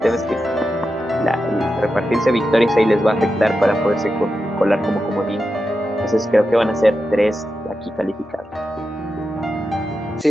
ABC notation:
X:1
M:3/4
L:1/16
Q:1/4=109
K:Em
V:1 name="Grand piano"
d2 c e d4 e4 | [K:Eb] a4 c'2 b2 a4 | g2 f d e4 z4 | d2 e2 f d e2 d4 |
d4 e4 z4 | e6 f2 g4 |]
V:2 name="Grand piano" clef=bass
E,, E, G B,2 E, G B, B,, E, G B, | [K:Eb] F,, D, B B,2 D, B B, F, D, B B, | G,, E, B B,2 E, B B, G, E, B B, | A,, A, A C2 A, A C B,, B, F A |
[E,,E,B,G]12 | (3E,,2 E,2 F,2 (3E,2 B,,2 A,,2 (3B,,2 E,2 B,,2 |]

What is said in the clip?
tema es que repartirse victorias ahí les va a afectar para poderse colar como comodín. Entonces creo que van a ser tres aquí calificados. Sí,